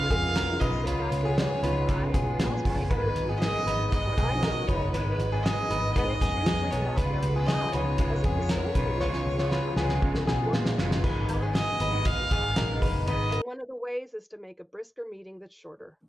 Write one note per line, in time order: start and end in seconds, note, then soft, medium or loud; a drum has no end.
0.00 0.23 C#3 medium
0.00 0.23 G#3 medium
0.00 0.22 B3 medium
0.00 0.20 F4 medium
0.00 0.61 F5 loud
0.10 0.54 F2 medium
0.10 0.36 B3 medium
0.10 0.36 G#4 medium
0.10 kick medium
0.10 closed hi-hat medium
0.21 0.59 G#3 soft
0.21 0.60 B3 soft
0.21 0.60 F4 soft
0.36 0.62 C#4 medium
0.36 0.61 A#4 medium
0.36 snare loud
0.36 closed hi-hat medium
0.60 0.87 B1 medium
0.60 0.85 C#3 medium
0.60 0.86 G#3 medium
0.60 0.86 B3 medium
0.60 0.87 D#4 medium
0.60 0.87 F4 medium
0.60 0.86 B4 medium
0.60 0.87 D#5 medium
0.60 kick medium
0.60 closed hi-hat medium
0.86 1.08 C#2 medium
0.86 1.24 C#3 medium
0.86 1.24 G#3 medium
0.86 1.23 B3 medium
0.86 1.23 F4 medium
0.86 1.23 B4 medium
0.86 2.39 C#5 medium
0.86 closed hi-hat medium
1.12 1.44 C#2 medium
1.12 closed hi-hat medium
1.24 1.60 C#3 soft
1.24 1.62 G#3 medium
1.24 1.63 B3 medium
1.24 1.37 B3 medium
1.24 1.63 F4 medium
1.24 1.37 G#4 medium
1.38 1.64 B3 soft
1.38 1.63 G#4 medium
1.38 snare loud
1.38 closed hi-hat medium
1.62 1.85 C#2 medium
1.62 1.87 C#3 soft
1.62 1.88 G#3 medium
1.62 1.89 B3 medium
1.62 2.12 D#4 soft
1.62 1.89 F4 medium
1.62 2.11 B4 medium
1.62 closed hi-hat medium
1.88 2.27 C#3 medium
1.88 2.10 C#3 medium
1.88 2.27 G#3 medium
1.88 2.27 B3 medium
1.88 2.26 F4 medium
1.88 kick medium
1.88 closed hi-hat medium
2.14 2.36 B2 medium
2.14 2.39 B3 soft
2.14 2.39 G#4 medium
2.14 kick medium
2.14 closed hi-hat medium
2.27 2.64 G#3 soft
2.27 2.65 B3 soft
2.27 2.65 F4 soft
2.39 2.61 A#2 medium
2.39 2.88 B3 medium
2.39 2.87 G#4 medium
2.39 snare loud
2.39 closed hi-hat medium
2.64 2.87 F#1 medium
2.64 2.90 C#3 medium
2.64 2.90 G#3 medium
2.64 2.91 B3 medium
2.64 2.91 F4 medium
2.64 kick medium
2.64 open hi-hat medium
2.90 3.12 G#1 medium
2.90 3.28 G#2 medium
2.90 3.29 D#3 medium
2.90 3.28 G#3 medium
2.90 3.28 B3 medium
2.90 3.27 D#4 medium
2.90 3.38 B4 medium
2.90 3.26 B4 medium
2.90 kick loud
2.90 closed hi-hat medium
3.15 3.48 G#1 medium
3.15 closed hi-hat medium
3.28 3.68 G#2 soft
3.28 3.66 D#3 soft
3.28 3.66 G#3 soft
3.28 3.67 B3 medium
3.28 3.41 B3 soft
3.28 3.67 D#4 medium
3.28 3.40 G#4 medium
3.41 3.67 B3 soft
3.41 3.66 G#4 medium
3.41 3.88 D#5 loud
3.41 snare loud
3.41 closed hi-hat medium
3.66 3.88 G#1 medium
3.66 3.91 D#3 medium
3.66 3.92 G#3 medium
3.66 3.92 B3 medium
3.66 4.15 D#4 soft
3.66 3.93 D#4 medium
3.66 4.15 B4 medium
3.66 snare soft
3.66 closed hi-hat medium
3.92 4.30 G#2 medium
3.92 4.14 G#2 loud
3.92 4.30 D#3 medium
3.92 4.31 G#3 medium
3.92 4.31 B3 medium
3.92 4.29 D#4 medium
3.92 4.69 D#5 loud
3.92 kick medium
3.92 closed hi-hat medium
4.18 4.61 B1 medium
4.18 4.44 B3 medium
4.18 4.43 G#4 medium
4.18 kick medium
4.18 closed hi-hat medium
4.30 4.69 G#3 soft
4.30 4.69 B3 soft
4.30 4.68 D#4 soft
4.43 4.69 D#4 soft
4.43 4.68 A#4 medium
4.43 snare loud
4.43 closed hi-hat medium
4.68 4.90 F#1 medium
4.68 4.93 D#3 medium
4.68 4.94 G#3 medium
4.68 4.94 B3 medium
4.68 4.94 D#4 medium
4.68 4.93 B4 medium
4.68 4.92 C#5 medium
4.68 kick medium
4.68 closed hi-hat medium
4.92 5.15 G#1 medium
4.92 5.32 G#2 medium
4.92 5.32 D#3 medium
4.92 5.32 G#3 medium
4.92 5.31 B3 medium
4.92 5.31 D#4 medium
4.92 5.45 B4 medium
4.92 5.30 B4 medium
4.92 closed hi-hat medium
5.19 5.51 G#1 medium
5.19 closed hi-hat medium
5.32 5.71 G#2 soft
5.32 5.68 D#3 soft
5.32 5.69 G#3 soft
5.32 5.70 B3 medium
5.32 5.45 B3 soft
5.32 5.70 D#4 medium
5.32 5.44 G#4 medium
5.43 5.71 B3 soft
5.43 5.70 G#4 medium
5.43 5.94 D#5 medium
5.43 snare loud
5.43 closed hi-hat medium
5.70 5.92 G#1 medium
5.70 5.94 D#3 soft
5.70 5.95 G#3 medium
5.70 5.96 B3 medium
5.70 6.19 D#4 soft
5.70 5.96 D#4 medium
5.70 6.18 B4 medium
5.70 closed hi-hat medium
5.95 6.33 G#2 medium
5.95 6.17 G#2 medium
5.95 6.34 D#3 medium
5.95 6.34 G#3 medium
5.95 6.33 B3 medium
5.95 6.32 D#4 medium
5.95 6.72 D#5 medium
5.95 kick loud
5.95 closed hi-hat medium
6.21 6.43 F#2 medium
6.21 6.47 B3 medium
6.21 6.46 G#4 medium
6.21 kick medium
6.21 closed hi-hat medium
6.33 6.71 G#3 soft
6.33 6.71 B3 soft
6.33 6.71 D#4 soft
6.46 6.68 F2 medium
6.46 6.95 B3 medium
6.46 6.95 G#4 medium
6.46 snare loud
6.46 closed hi-hat medium
6.71 6.94 B1 medium
6.71 6.96 D#3 medium
6.71 6.96 G#3 medium
6.71 6.97 B3 medium
6.71 6.98 D#4 medium
6.71 6.98 C#5 medium
6.71 closed hi-hat medium
6.96 7.19 C#2 loud
6.96 7.35 C#3 medium
6.96 7.35 G#3 medium
6.96 7.35 B3 medium
6.96 7.34 F4 medium
6.96 7.48 B4 medium
6.96 7.33 B4 medium
6.96 kick loud
6.96 closed hi-hat medium
7.23 7.55 C#2 loud
7.23 closed hi-hat medium
7.35 7.72 C#3 medium
7.35 7.74 G#3 soft
7.35 7.74 B3 medium
7.35 7.49 B3 medium
7.35 7.73 F4 medium
7.35 7.48 G#4 medium
7.46 7.74 B3 soft
7.46 7.74 G#4 medium
7.46 7.74 D#5 loud
7.46 snare loud
7.46 closed hi-hat medium
7.72 7.95 C#2 medium
7.72 7.97 C#3 medium
7.72 7.98 G#3 medium
7.72 7.98 B3 medium
7.72 8.22 D#4 soft
7.72 7.99 F4 medium
7.72 8.22 B4 medium
7.72 10.53 C#5 medium
7.72 closed hi-hat medium
7.98 8.37 C#3 medium
7.98 8.21 C#3 medium
7.98 8.37 G#3 medium
7.98 8.37 B3 medium
7.98 8.36 F4 medium
7.98 kick loud
7.98 closed hi-hat medium
8.24 8.68 F2 medium
8.24 8.51 B3 medium
8.24 8.50 G#4 medium
8.24 kick medium
8.24 closed hi-hat medium
8.37 8.75 G#3 soft
8.37 8.76 B3 medium
8.37 8.75 F4 soft
8.49 8.76 C#4 medium
8.49 8.75 A#4 medium
8.49 snare medium
8.49 closed hi-hat medium
8.75 9.01 B1 medium
8.75 8.99 C#3 medium
8.75 9.00 G#3 medium
8.75 9.01 B3 medium
8.75 9.01 D#4 medium
8.75 9.01 F4 medium
8.75 9.00 B4 medium
8.75 kick medium
8.75 closed hi-hat medium
9.00 9.23 C#2 medium
9.00 9.39 C#3 medium
9.00 9.39 G#3 medium
9.00 9.38 B3 medium
9.00 9.37 F4 medium
9.00 9.38 F4 loud
9.00 9.37 C#5 medium
9.00 snare soft
9.13 snare soft
9.26 9.58 C#2 medium
9.38 9.76 C#3 medium
9.38 9.77 G#3 medium
9.38 9.77 B3 medium
9.38 9.77 F4 medium
9.38 9.52 F4 medium
9.38 9.52 C#5 medium
9.38 snare soft
9.51 9.78 F4 soft
9.51 9.77 B4 medium
9.51 snare medium
9.76 9.98 C#2 medium
9.76 10.01 C#3 medium
9.76 10.02 G#3 medium
9.76 10.25 B3 soft
9.76 10.02 B3 medium
9.76 10.03 F4 medium
9.76 10.25 G#4 medium
9.76 snare medium
9.89 snare soft
10.02 10.40 C#3 medium
10.02 10.24 C#3 medium
10.02 10.41 G#3 medium
10.02 10.40 B3 medium
10.02 10.39 F4 medium
10.02 kick medium
10.15 snare medium
10.27 10.49 B2 medium
10.27 10.53 B3 medium
10.27 10.53 G#4 medium
10.27 snare medium
10.40 10.78 G#3 soft
10.40 10.79 B3 soft
10.40 10.79 F4 soft
10.53 10.75 A#2 medium
10.53 11.02 G#3 medium
10.53 11.01 F4 medium
10.53 snare medium
10.66 snare medium
10.78 11.00 F#1 medium
10.78 11.03 C#3 medium
10.78 11.03 G#3 medium
10.78 11.04 B3 medium
10.78 11.05 F4 medium
10.78 snare medium
10.91 snare medium
11.03 11.26 G#1 loud
11.03 11.42 D#3 medium
11.03 11.43 G#3 medium
11.03 11.42 B3 medium
11.03 11.41 D#4 medium
11.03 11.40 B4 medium
11.03 kick loud
11.03 crash medium
11.29 11.62 G#1 medium
11.29 closed hi-hat medium
11.42 11.94 G#3 soft
11.42 11.93 B3 soft
11.42 11.55 B3 medium
11.42 11.92 D#4 soft
11.42 11.54 G#4 medium
11.55 11.81 B3 soft
11.55 11.81 G#4 medium
11.55 12.08 D#5 loud
11.55 snare loud
11.55 closed hi-hat medium
11.80 12.13 G#1 medium
11.80 12.29 D#4 medium
11.80 12.29 B4 medium
11.80 closed hi-hat medium
11.93 12.30 G#2 soft
11.93 12.30 D#3 medium
11.93 12.30 G#3 medium
11.93 12.31 B3 medium
11.93 12.31 D#4 medium
12.05 12.82 F5 loud
12.05 kick loud
12.05 closed hi-hat medium
12.31 12.53 G#1 medium
12.31 12.69 G#2 medium
12.31 12.70 D#3 medium
12.31 12.70 G#3 medium
12.31 12.69 B3 medium
12.31 12.57 B3 medium
12.31 12.67 D#4 medium
12.31 12.57 G#4 medium
12.31 kick medium
12.31 closed hi-hat medium
12.56 12.78 A#1 medium
12.56 12.82 D#4 medium
12.56 12.82 A#4 medium
12.56 snare loud
12.56 closed hi-hat loud
12.68 13.06 G#3 medium
12.68 13.07 B3 medium
12.68 13.07 D#4 medium
12.82 13.04 F#1 medium
12.82 13.08 D#4 medium
12.82 13.07 B4 medium
12.82 kick medium
12.82 open hi-hat medium
13.06 13.40 G#1 medium
13.06 13.42 D#3 medium
13.06 13.42 G#3 medium
13.06 13.42 B3 medium
13.06 13.42 D#4 medium
13.06 13.42 B4 medium
13.06 13.42 D#5 medium
13.06 closed hi-hat medium
13.32 closed hi-hat medium